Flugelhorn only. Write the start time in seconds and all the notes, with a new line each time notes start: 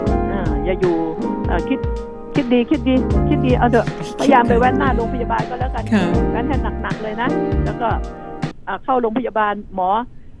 0.08 F4
0.46 G#4
0.85 G#4
1.22 A#4
3.13 F4
3.50 G#4
3.89 G#4
4.26 F4
4.64 G4
4.88 G#4
5.02 F4